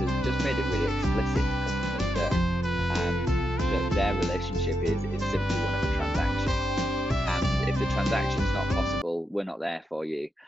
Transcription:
0.00 0.20 C2 loud
0.00 2.31 C3 medium
0.00 1.04 G3 medium
0.00 0.40 C4 medium
0.00 1.69 C4 medium
0.00 7.39 C4 medium
0.00 0.71 D4 medium
0.00 0.40 G4 medium
0.00 2.27 D5 medium
0.00 2.29 A5 medium
0.00 2.27 D6 medium
0.07 1.03 G3 medium
0.07 0.71 D4 medium
0.07 0.25 C5 medium
0.07 tambourine soft
0.07 shaker medium
0.23 0.68 C2 loud
0.23 0.89 B4 loud
0.23 shaker soft
0.39 1.36 C4 medium
0.39 1.36 G4 medium
0.39 snare loud
0.39 tambourine medium
0.39 shaker medium
0.71 1.01 G1 medium
0.71 2.38 D4 medium
0.71 2.39 D4 medium
0.71 tambourine medium
0.71 shaker medium
0.88 1.05 A4 medium
0.88 shaker soft
1.03 1.96 C2 loud
1.03 1.67 G3 medium
1.03 2.32 G3 medium
1.03 1.37 G4 medium
1.03 kick medium
1.03 tambourine soft
1.03 shaker medium
1.36 2.00 C4 medium
1.36 2.00 G4 medium
1.36 2.00 B4 medium
1.36 kick medium
1.36 tambourine medium
1.36 shaker soft
1.67 2.31 G3 medium
1.67 3.59 C4 medium
1.67 tambourine medium
1.67 shaker medium
1.83 snare medium
1.99 2.29 G1 medium
1.99 2.63 C4 medium
1.99 2.18 F4 medium
1.99 2.16 D5 medium
1.99 snare medium
1.99 tambourine medium
1.99 shaker soft
2.15 2.39 G4 medium
2.15 2.30 C5 loud
2.15 snare medium
2.15 shaker soft
2.30 2.76 F1 loud
2.30 4.87 F3 medium
2.30 4.88 F3 medium
2.30 4.85 A4 medium
2.30 2.61 C5 loud
2.30 4.85 F5 medium
2.30 4.85 A5 medium
2.30 kick loud
2.30 tambourine soft
2.30 shaker medium
2.63 3.59 C4 medium
2.63 3.27 F4 medium
2.63 3.23 B4 loud
2.63 shaker medium
2.79 3.23 F1 loud
2.95 3.90 F4 medium
2.95 3.89 A4 medium
2.95 snare loud
2.95 tambourine medium
2.95 shaker medium
3.27 3.87 C2 loud
3.27 4.94 F4 medium
3.27 4.94 A4 medium
3.27 3.61 A4 medium
3.27 kick medium
3.27 tambourine medium
3.27 shaker medium
3.59 4.24 C4 medium
3.59 4.22 C4 medium
3.59 3.90 C5 loud
3.59 kick medium
3.59 tambourine soft
3.59 shaker medium
3.76 snare soft
3.90 4.51 F1 loud
3.90 4.54 F4 medium
3.90 4.51 A4 medium
3.90 kick medium
3.90 tambourine soft
3.90 shaker soft
4.23 5.22 C4 medium
4.23 5.20 C4 medium
4.23 snare loud
4.23 tambourine medium
4.23 shaker medium
4.53 4.85 F1 medium
4.53 4.94 F4 medium
4.53 4.92 A4 medium
4.53 tambourine soft
4.53 shaker soft
4.72 shaker soft
4.85 5.31 G1 loud
4.85 7.42 G2 medium
4.85 7.42 G3 medium
4.85 9.02 D5 medium
4.85 9.02 G5 medium
4.85 9.02 D6 medium
4.85 tambourine soft
4.85 shaker medium
5.19 6.16 C4 medium
5.19 5.83 D4 medium
5.19 5.39 C5 medium
5.19 tambourine soft
5.19 shaker medium
5.35 5.79 G1 medium
5.35 6.02 B4 loud
5.49 6.47 D4 medium
5.49 6.47 G4 medium
5.49 snare loud
5.49 tambourine medium
5.49 shaker medium
5.82 6.12 D2 medium
5.82 7.74 D4 medium
5.82 8.38 G4 medium
5.82 kick medium
5.82 tambourine medium
5.82 shaker medium
6.00 6.17 A4 medium
6.14 7.07 G1 loud
6.14 8.70 G3 medium
6.14 6.79 C4 medium
6.14 6.47 B4 medium
6.14 kick loud
6.14 tambourine soft
6.14 shaker medium
6.31 snare soft
6.47 7.11 D4 medium
6.47 7.10 G4 medium
6.47 7.12 C5 loud
6.47 kick medium
6.47 tambourine medium
6.47 shaker soft
6.78 7.75 C4 medium
6.78 7.78 C4 medium
6.78 snare loud
6.78 tambourine medium
6.78 shaker medium
7.10 7.40 B1 medium
7.10 7.78 D4 medium
7.10 7.27 F4 medium
7.10 7.30 E5 loud
7.10 kick medium
7.10 tambourine medium
7.10 shaker soft
7.26 7.49 G4 medium
7.26 7.42 D5 loud
7.26 shaker soft
7.41 7.86 C2 loud
7.41 9.02 C3 medium
7.41 9.02 G3 medium
7.41 9.02 C4 medium
7.41 7.68 D5 loud
7.41 kick loud
7.41 tambourine soft
7.41 shaker medium
7.68 7.78 D5 medium
7.74 8.68 C4 medium
7.74 8.38 D4 medium
7.74 8.39 C5 loud
7.74 shaker medium
7.89 8.34 C2 loud
8.06 9.01 D4 medium
8.06 9.02 G4 medium
8.06 snare loud
8.06 tambourine medium
8.06 shaker medium
8.38 8.98 G1 medium
8.38 9.02 D4 medium
8.38 9.02 G4 medium
8.38 8.73 B4 loud
8.38 kick medium
8.38 tambourine medium
8.38 shaker medium
8.70 9.02 G3 medium
8.70 9.00 C4 medium
8.70 9.02 D5 loud
8.70 kick medium
8.70 tambourine soft
8.70 shaker medium
8.86 snare soft

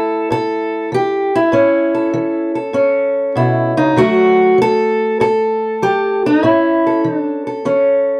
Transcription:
0.00 0.27 E3 medium
0.00 1.53 A3 soft
0.00 1.34 E4 soft
0.00 0.31 A4 loud
0.30 0.88 A2 medium
0.30 0.93 A4 medium
0.92 1.49 E3 medium
0.92 1.35 G4 medium
1.35 2.57 E4 medium
1.52 2.10 A2 medium
1.52 2.73 C#4 medium
1.95 2.55 A4 soft
2.14 2.71 E3 medium
2.55 3.98 A4 soft
2.73 3.32 A2 medium
2.73 3.95 C#4 soft
3.36 3.77 B2 medium
3.36 3.77 E4 medium
3.77 3.96 C#3 medium
3.77 3.97 D#4 medium
3.97 4.55 D3 medium
3.97 4.57 F#3 soft
3.97 6.44 A3 medium
3.97 4.59 F#4 medium
4.58 5.16 F#3 medium
4.58 5.20 A4 loud
5.20 5.77 A2 medium
5.20 6.43 A4 medium
5.82 6.39 F#3 medium
5.82 6.24 G4 medium
6.26 6.46 D#4 medium
6.43 7.00 A2 medium
6.43 7.65 C#4 medium
6.43 7.05 E4 medium
6.87 7.46 A4 soft
7.04 7.62 E3 medium
7.04 7.18 D#4 medium
7.18 7.47 D4 medium
7.47 8.20 A4 soft
7.65 8.20 E3 medium
7.65 8.20 C#4 soft

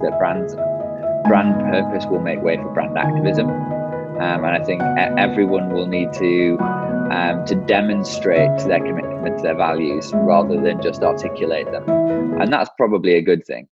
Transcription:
0.00 1.26 B3 medium
0.00 0.35 G#4 medium
0.00 0.80 D#5 medium
0.00 0.12 E5 medium
0.00 1.25 G#5 medium
0.12 0.47 E5 medium
0.35 0.70 G#4 medium
0.58 0.93 E5 medium
0.80 1.02 D#5 medium
1.03 1.24 E5 medium
1.25 3.00 G#2 medium
1.25 1.60 G#5 medium
1.47 1.83 D#5 medium
1.54 2.02 B3 medium
1.68 2.04 B4 medium
1.93 2.28 D#5 medium
2.14 2.50 B4 medium
2.36 2.72 D#5 medium
2.58 2.81 C#5 medium
2.81 3.17 D#5 medium
3.03 3.51 D#3 medium
3.03 3.39 G#5 medium
3.26 3.61 D#5 medium
3.34 3.80 B3 medium
3.48 3.83 B4 medium
3.71 4.05 D#5 medium
3.92 4.27 B4 medium
4.15 4.49 D#5 medium
4.37 4.58 C#5 medium
4.58 4.80 D#5 medium
4.80 6.54 B2 medium
4.80 5.15 F#5 medium
5.02 5.38 D#5 medium
5.10 5.57 B3 medium
5.25 5.60 B4 medium
5.48 5.83 D#5 medium
5.70 6.05 B4 medium
5.93 6.27 D#5 medium
6.16 6.37 C#5 medium
6.39 6.73 D#5 medium
6.59 7.06 F#3 medium
6.59 6.94 F#5 medium
6.59 8.30 B5 soft
6.59 8.32 D#6 medium
6.65 8.33 F#6 soft
6.82 7.16 D#5 medium
6.89 7.35 B3 medium
7.05 7.38 B4 medium
7.27 7.60 D#5 medium
7.49 7.82 B4 medium
7.70 8.04 D#5 medium
7.92 8.13 C#5 medium
8.14 8.35 D#5 medium
8.36 10.07 C#3 medium
8.36 8.70 E5 medium
8.58 8.92 C#5 medium
8.65 9.11 C#4 medium
8.80 9.14 G#4 medium
9.03 9.37 C#5 medium
9.23 9.58 G#4 medium
9.46 9.80 C#5 medium
9.69 9.89 B4 medium
9.90 10.24 C#5 medium
10.12 10.59 G#3 medium
10.12 10.46 E5 medium
10.35 10.69 C#5 medium
10.43 10.88 C#4 medium
10.57 10.91 G#4 medium
10.79 11.13 C#5 medium
11.02 11.35 G#4 medium
11.23 11.57 C#5 medium
11.44 11.65 B4 medium
11.66 11.88 C#5 medium
11.87 12.50 E3 medium
11.87 12.23 E5 medium
12.10 12.45 B4 medium
12.17 12.50 B3 medium
12.32 12.50 G#4 medium

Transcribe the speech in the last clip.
that brands brand purpose will make way for brand activism. Um, and I think everyone will need to um, to demonstrate their commitment to their values rather than just articulate them, and that's probably a good thing.